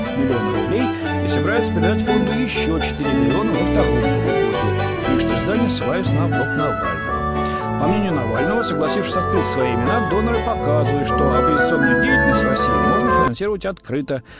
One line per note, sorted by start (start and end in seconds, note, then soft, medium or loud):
0.03 0.48 G2 medium
0.03 0.29 B3 medium
0.03 0.12 B4 soft
0.03 0.54 B4 medium
0.03 0.12 E5 soft
0.03 0.13 G5 soft
0.29 0.54 F#4 medium
0.29 0.38 B4 soft
0.29 0.38 E5 soft
0.29 0.38 G5 soft
0.54 0.98 G2 medium
0.54 1.05 E4 medium
0.54 0.80 A4 medium
0.54 0.62 B4 soft
0.54 0.62 E5 soft
0.54 0.63 G5 soft
0.79 0.88 G4 soft
0.79 0.87 B4 soft
0.79 0.87 E5 soft
0.79 0.90 G5 medium
1.04 1.49 F#2 medium
1.04 1.55 D4 medium
1.04 1.12 A4 medium
1.04 2.03 A4 medium
1.04 1.12 F#5 medium
1.04 1.13 A5 medium
1.29 1.38 A4 soft
1.29 1.37 F#5 soft
1.29 1.39 A5 soft
1.55 1.99 F#2 medium
1.55 2.05 A3 medium
1.55 1.63 A4 medium
1.55 1.63 F#5 medium
1.55 1.64 A5 medium
1.81 1.89 A4 soft
1.81 1.89 F#5 medium
1.81 1.91 A5 medium
2.04 2.48 D2 medium
2.04 2.13 B3 medium
2.04 2.14 A4 medium
2.04 2.29 B4 medium
2.04 2.14 F#5 medium
2.04 2.15 A5 medium
2.29 2.54 A4 medium
2.29 2.39 A4 medium
2.29 2.39 F#5 medium
2.29 2.39 A5 medium
2.54 2.97 D2 medium
2.54 2.62 F#4 medium
2.54 2.64 A4 medium
2.54 2.64 F#5 medium
2.54 2.63 A5 medium
2.79 3.03 G4 medium
2.79 2.88 A4 medium
2.79 2.88 F#5 medium
2.79 2.88 A5 medium
3.03 3.46 C#2 medium
3.03 3.37 C#4 medium
3.03 4.49 A4 medium
3.03 3.11 A4 medium
3.03 3.11 E5 medium
3.03 3.12 A5 medium
3.29 3.37 A4 medium
3.29 3.37 E5 medium
3.29 3.37 A5 medium
3.41 3.52 E4 medium
3.52 3.96 B1 medium
3.52 4.02 D4 medium
3.52 3.61 B4 medium
3.52 3.61 D5 medium
3.52 3.62 F#5 medium
3.77 3.85 B4 medium
3.77 3.85 D5 medium
3.77 3.86 F#5 medium
4.01 4.46 A1 medium
4.01 4.27 C#4 medium
4.01 4.10 C#5 medium
4.01 4.10 F#5 medium
4.27 4.52 G4 medium
4.27 4.36 C#5 medium
4.27 4.35 F#5 medium
4.27 4.36 F#5 medium
4.52 4.96 G1 medium
4.52 5.02 F#4 medium
4.52 4.61 B4 medium
4.52 4.78 B4 medium
4.52 4.60 D5 medium
4.52 4.61 G5 medium
4.78 4.86 B4 medium
4.78 5.02 D5 medium
4.78 4.86 D5 medium
4.78 4.86 G5 medium
5.02 5.48 E1 medium
5.02 5.53 E4 medium
5.02 5.11 B4 medium
5.02 5.54 C#5 medium
5.02 5.11 E5 medium
5.02 5.12 G5 medium
5.28 5.37 B4 medium
5.28 5.36 E5 soft
5.28 5.38 G5 soft
5.53 6.00 G1 medium
5.53 6.06 B3 medium
5.53 6.06 B4 medium
5.53 5.62 B4 soft
5.53 5.62 E5 soft
5.53 5.63 G5 medium
5.80 5.88 B4 soft
5.80 5.88 E5 soft
5.80 5.89 G5 soft
6.05 6.52 A1 medium
6.05 6.80 A2 medium
6.05 6.56 C#4 medium
6.05 6.82 A4 soft
6.05 6.15 A4 soft
6.05 6.14 E5 soft
6.05 6.14 E5 medium
6.31 6.41 A4 soft
6.31 6.41 E5 soft
6.31 6.44 F#5 medium
6.31 6.60 F#6 medium
6.57 7.04 A1 medium
6.57 6.66 A4 soft
6.57 6.65 E5 soft
6.57 6.85 E5 soft
6.57 6.66 E5 soft
6.57 6.85 E6 medium
6.83 6.92 A4 soft
6.83 7.11 C#5 soft
6.83 6.92 E5 soft
6.83 7.12 C#6 medium
7.08 7.52 D2 soft
7.08 7.56 F#3 soft
7.08 7.56 A3 soft
7.08 7.56 F#4 soft
7.08 8.07 F#4 soft
7.08 7.57 A4 soft
7.08 7.62 D5 soft
7.08 7.62 D6 medium
7.34 7.46 A3 soft
7.34 7.47 D4 soft
7.34 7.47 F#4 soft
7.59 8.02 A1 soft
7.59 8.02 A2 soft
7.59 8.12 F#3 soft
7.59 8.09 A3 soft
7.59 8.09 F#4 soft
7.59 8.10 A4 soft
7.59 8.12 A4 soft
7.59 8.09 A5 soft
7.85 7.97 A3 soft
7.85 7.97 D4 soft
7.85 7.97 F#4 soft
8.09 8.52 G1 soft
8.09 8.52 G2 soft
8.09 8.59 E3 soft
8.09 8.58 B3 soft
8.09 8.59 E4 soft
8.09 9.09 G4 soft
8.09 8.37 B4 soft
8.09 8.60 B4 soft
8.09 8.37 B5 soft
8.35 8.47 B3 soft
8.35 8.47 E4 soft
8.35 8.47 G4 soft
8.35 8.62 F#5 soft
8.35 8.62 F#6 medium
8.59 9.02 G1 soft
8.59 9.03 G2 soft
8.59 9.13 E3 soft
8.59 9.09 B3 soft
8.59 9.10 E4 soft
8.59 9.12 B4 soft
8.59 8.88 E5 soft
8.59 8.83 E6 soft
8.84 8.97 B3 soft
8.84 8.98 E4 soft
8.84 8.98 G4 soft
8.84 9.10 C#5 soft
8.84 8.90 C#6 medium
9.10 9.52 F#1 soft
9.10 9.52 F#2 soft
9.10 9.60 F#3 soft
9.10 9.58 A3 soft
9.10 9.58 F#4 soft
9.10 9.61 A4 soft
9.10 10.08 A4 soft
9.10 9.38 D5 soft
9.10 9.36 D6 medium
9.34 9.47 A3 soft
9.34 9.47 F#4 soft
9.34 9.47 A4 soft
9.34 9.61 B4 soft
9.34 9.62 B5 medium
9.59 10.01 F#1 soft
9.59 10.02 F#2 soft
9.59 10.09 F#3 soft
9.59 10.08 A3 soft
9.59 10.08 F#4 soft
9.59 9.88 A4 soft
9.59 10.08 A4 soft
9.59 9.84 A5 medium
9.85 9.97 A3 soft
9.85 9.97 F#4 soft
9.85 9.97 A4 soft
9.85 10.12 C#5 soft
9.85 10.12 C#6 medium
10.09 10.51 D2 medium
10.09 11.07 F#3 soft
10.09 11.07 A3 soft
10.09 11.08 F#4 soft
10.09 11.06 A4 soft
10.09 10.35 B4 soft
10.09 10.18 B4 soft
10.09 10.35 B5 medium
10.33 10.46 A3 soft
10.33 10.46 F#4 soft
10.33 10.45 A4 soft
10.33 10.42 A4 soft
10.59 11.01 A1 medium
10.59 11.01 A2 medium
10.59 10.83 B4 soft
10.84 10.96 A3 soft
10.84 10.96 F#4 soft
10.84 10.96 A4 soft
10.84 10.93 A4 soft
11.08 11.50 D2 medium
11.08 11.60 F#3 medium
11.08 12.04 B3 medium
11.08 11.55 F#4 soft
11.08 11.57 B4 medium
11.08 12.04 B4 medium
11.08 11.35 D5 medium
11.08 11.14 D6 medium
11.33 11.42 B3 soft
11.33 11.42 F#4 soft
11.33 11.42 A4 soft
11.33 11.58 E5 medium
11.33 11.57 E6 medium
11.56 11.99 D2 medium
11.56 12.00 D2 medium
11.56 12.59 E3 medium
11.56 12.57 E4 soft
11.56 12.07 B4 medium
11.56 11.70 F#5 medium
11.56 11.84 F#6 medium
11.82 11.92 B3 soft
11.82 11.92 E4 soft
11.82 11.91 B4 soft
11.82 11.93 G#5 medium
11.82 12.09 G#6 medium
12.06 12.49 C#2 medium
12.06 13.28 A3 medium
12.06 13.28 A4 medium
12.06 12.57 C#5 medium
12.06 12.35 A5 medium
12.06 12.31 A6 medium
12.31 12.42 C#4 soft
12.31 12.42 E4 soft
12.31 12.42 A4 soft
12.31 12.57 E5 medium
12.31 12.37 E6 medium
12.56 12.99 D2 medium
12.56 13.28 F#3 medium
12.56 13.28 F#4 medium
12.56 13.08 B4 medium
12.56 13.09 D5 medium
12.56 13.09 D6 medium
12.82 12.91 B3 soft
12.82 12.90 F#4 soft
12.82 12.90 A4 soft
13.07 13.28 D#2 medium
13.07 13.28 C5 medium
13.07 13.28 C6 medium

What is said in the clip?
миллиона рублей и собираются передать фонду еще 4 миллиона во втором полугодии, пишет издание, ссылаясь на блог Навального. По мнению Навального, согласившись открыть свои имена, доноры показывает, что оппозиционную деятельность в России можно финансировать открыто,